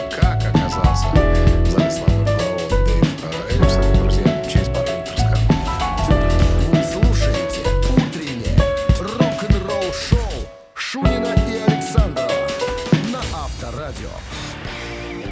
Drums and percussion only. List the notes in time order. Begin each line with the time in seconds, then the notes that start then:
0.11 closed hi-hat
0.22 kick, closed hi-hat
0.40 closed hi-hat
0.55 snare
0.70 closed hi-hat
0.84 kick, closed hi-hat
1.02 closed hi-hat
1.16 kick, closed hi-hat
1.35 closed hi-hat
1.47 kick, closed hi-hat
1.65 closed hi-hat
1.78 snare
1.96 closed hi-hat
2.08 kick, closed hi-hat
2.27 closed hi-hat
2.39 closed hi-hat
2.58 closed hi-hat
2.70 closed hi-hat
2.88 closed hi-hat
3.02 snare
3.18 closed hi-hat
3.32 closed hi-hat
3.50 closed hi-hat
3.63 kick, closed hi-hat
3.82 closed hi-hat
3.94 kick, closed hi-hat
4.13 closed hi-hat
4.25 snare
4.44 closed hi-hat
4.55 kick, snare, closed hi-hat
4.74 closed hi-hat
4.86 closed hi-hat
5.06 closed hi-hat
5.17 closed hi-hat
5.35 closed hi-hat
5.50 snare
5.65 closed hi-hat
5.80 closed hi-hat
5.97 closed hi-hat
6.11 kick, closed hi-hat
6.30 closed hi-hat
6.42 kick, closed hi-hat
6.60 closed hi-hat
6.73 snare
6.91 closed hi-hat
7.03 kick, closed hi-hat
7.22 closed hi-hat
7.34 closed hi-hat
7.53 closed hi-hat
7.64 closed hi-hat
7.83 closed hi-hat
7.97 snare
8.13 closed hi-hat
8.27 closed hi-hat
8.45 closed hi-hat
8.58 kick, closed hi-hat
8.77 closed hi-hat
8.89 kick, closed hi-hat
9.08 closed hi-hat
9.20 snare
9.38 closed hi-hat
9.50 kick, snare, closed hi-hat
9.70 closed hi-hat
9.81 closed hi-hat
10.01 closed hi-hat
10.12 kick, closed hi-hat
10.30 closed hi-hat
11.05 kick, closed hi-hat
11.25 closed hi-hat
11.37 kick, closed hi-hat
11.55 closed hi-hat
11.68 snare
11.86 closed hi-hat
11.98 kick, closed hi-hat
12.17 closed hi-hat
12.29 closed hi-hat
12.48 closed hi-hat
12.59 closed hi-hat
12.78 closed hi-hat
12.92 snare
13.08 closed hi-hat
13.22 closed hi-hat